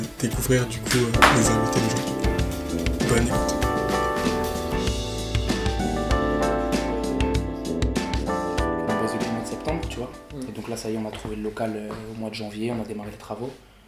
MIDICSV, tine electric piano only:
0, 0, Header, 1, 2, 480
1, 0, Start_track
1, 0, Tempo, 619835
1, 887, Time_signature, 4, 2, 24, 8
1, 9754, End_track
2, 0, Start_track
2, 0, Title_t, "Tine electric piano"
2, 0, Program_c, 0, 4
2, 878, Note_on_c, 0, 60, 68
2, 883, Note_on_c, 0, 62, 62
2, 888, Note_on_c, 0, 65, 61
2, 892, Note_on_c, 0, 69, 61
2, 896, Note_on_c, 0, 74, 78
2, 1017, Control_c, 0, 64, 127
2, 1073, Note_off_c, 0, 60, 0
2, 1075, Note_off_c, 0, 62, 0
2, 1078, Note_off_c, 0, 65, 0
2, 1080, Note_off_c, 0, 69, 0
2, 1082, Note_off_c, 0, 74, 0
2, 1119, Note_on_c, 0, 60, 72
2, 1123, Note_on_c, 0, 62, 67
2, 1130, Note_on_c, 0, 65, 61
2, 1135, Note_on_c, 0, 69, 69
2, 1140, Note_on_c, 0, 74, 81
2, 1870, Note_off_c, 0, 60, 0
2, 1872, Note_off_c, 0, 62, 0
2, 1876, Note_off_c, 0, 65, 0
2, 1878, Note_off_c, 0, 69, 0
2, 1881, Note_off_c, 0, 74, 0
2, 2556, Note_on_c, 0, 60, 69
2, 2561, Note_on_c, 0, 62, 59
2, 2567, Note_on_c, 0, 65, 60
2, 2572, Note_on_c, 0, 69, 60
2, 2576, Note_on_c, 0, 74, 76
2, 2753, Note_off_c, 0, 60, 0
2, 2755, Note_off_c, 0, 62, 0
2, 2758, Note_off_c, 0, 65, 0
2, 2761, Note_off_c, 0, 69, 0
2, 2763, Note_off_c, 0, 74, 0
2, 2798, Note_on_c, 0, 59, 70
2, 2804, Note_on_c, 0, 66, 69
2, 2806, Note_on_c, 0, 67, 65
2, 2813, Note_on_c, 0, 69, 61
2, 2818, Note_on_c, 0, 74, 79
2, 2819, Control_c, 0, 64, 0
2, 2937, Control_c, 0, 64, 127
2, 2994, Note_off_c, 0, 59, 0
2, 2997, Note_off_c, 0, 66, 0
2, 2998, Note_off_c, 0, 67, 0
2, 3001, Note_off_c, 0, 69, 0
2, 3004, Note_off_c, 0, 74, 0
2, 3037, Note_on_c, 0, 59, 69
2, 3040, Note_on_c, 0, 66, 69
2, 3047, Note_on_c, 0, 67, 68
2, 3052, Note_on_c, 0, 69, 67
2, 3055, Note_on_c, 0, 74, 81
2, 3790, Note_off_c, 0, 59, 0
2, 3792, Note_off_c, 0, 66, 0
2, 3795, Note_off_c, 0, 67, 0
2, 3797, Note_off_c, 0, 69, 0
2, 3799, Note_off_c, 0, 74, 0
2, 4378, Note_on_c, 0, 79, 58
2, 4483, Note_off_c, 0, 79, 0
2, 4490, Note_on_c, 0, 78, 64
2, 4613, Note_off_c, 0, 78, 0
2, 4619, Note_on_c, 0, 74, 61
2, 4719, Note_on_c, 0, 60, 75
2, 4723, Note_on_c, 0, 62, 66
2, 4730, Note_off_c, 0, 74, 0
2, 4730, Note_on_c, 0, 65, 68
2, 4735, Note_on_c, 0, 69, 70
2, 4739, Note_on_c, 0, 74, 82
2, 4741, Control_c, 0, 64, 0
2, 4860, Control_c, 0, 64, 127
2, 4915, Note_off_c, 0, 60, 0
2, 4917, Note_off_c, 0, 62, 0
2, 4921, Note_off_c, 0, 65, 0
2, 4923, Note_off_c, 0, 69, 0
2, 4925, Note_off_c, 0, 74, 0
2, 4957, Note_on_c, 0, 60, 74
2, 4962, Note_on_c, 0, 62, 66
2, 4967, Note_on_c, 0, 65, 67
2, 4974, Note_on_c, 0, 69, 64
2, 4977, Note_on_c, 0, 72, 86
2, 5711, Note_off_c, 0, 60, 0
2, 5713, Note_off_c, 0, 62, 0
2, 5716, Note_off_c, 0, 65, 0
2, 5719, Note_off_c, 0, 69, 0
2, 5721, Note_off_c, 0, 72, 0
2, 6404, Note_on_c, 0, 60, 70
2, 6408, Note_on_c, 0, 62, 63
2, 6413, Note_on_c, 0, 65, 63
2, 6419, Note_on_c, 0, 69, 62
2, 6424, Note_on_c, 0, 74, 73
2, 6598, Note_off_c, 0, 60, 0
2, 6600, Note_off_c, 0, 62, 0
2, 6602, Note_off_c, 0, 65, 0
2, 6606, Note_off_c, 0, 69, 0
2, 6608, Note_off_c, 0, 74, 0
2, 6640, Note_on_c, 0, 59, 72
2, 6642, Note_on_c, 0, 62, 67
2, 6649, Note_on_c, 0, 64, 68
2, 6655, Note_on_c, 0, 67, 63
2, 6660, Control_c, 0, 64, 0
2, 6660, Note_on_c, 0, 74, 75
2, 6813, Control_c, 0, 64, 127
2, 6836, Note_off_c, 0, 59, 0
2, 6837, Note_off_c, 0, 62, 0
2, 6841, Note_off_c, 0, 64, 0
2, 6843, Note_off_c, 0, 67, 0
2, 6846, Note_off_c, 0, 74, 0
2, 6879, Note_on_c, 0, 59, 72
2, 6885, Note_on_c, 0, 62, 68
2, 6891, Note_on_c, 0, 64, 65
2, 6896, Note_on_c, 0, 67, 66
2, 6900, Note_on_c, 0, 74, 79
2, 7632, Note_off_c, 0, 59, 0
2, 7635, Note_off_c, 0, 62, 0
2, 7638, Note_off_c, 0, 64, 0
2, 7640, Note_off_c, 0, 67, 0
2, 7642, Note_off_c, 0, 74, 0
2, 7849, Note_on_c, 0, 74, 59
2, 8078, Note_off_c, 0, 74, 0
2, 8091, Note_on_c, 0, 76, 58
2, 8214, Note_off_c, 0, 76, 0
2, 8220, Note_on_c, 0, 79, 60
2, 8325, Note_off_c, 0, 79, 0
2, 8330, Note_on_c, 0, 76, 62
2, 8453, Note_off_c, 0, 76, 0
2, 8458, Note_on_c, 0, 74, 58
2, 8580, Control_c, 0, 64, 0
2, 8687, Note_off_c, 0, 74, 0
2, 9754, End_track
0, 0, End_of_file